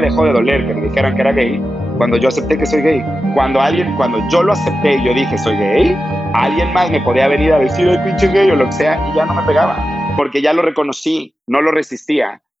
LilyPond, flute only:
\new Staff \with { instrumentName = "Flute" } { \time 4/4 \key c \minor \tempo 4 = 94 r1 | f''4 g''4 bes''4 aes''4 | g''4 aes''4 bes''8 r8 g''8. r16 | f''4 g''4 bes''4 aes''4 | }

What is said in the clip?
dejó de doler que me dijeran que era gay cuando yo acepté que soy gay. Cuando alguien, cuando yo lo acepté y yo dije soy gay, alguien más me podía venir a decir, ay, pinche gay o lo que sea, y ya no me pegaba, porque ya lo reconocí, no lo resistía.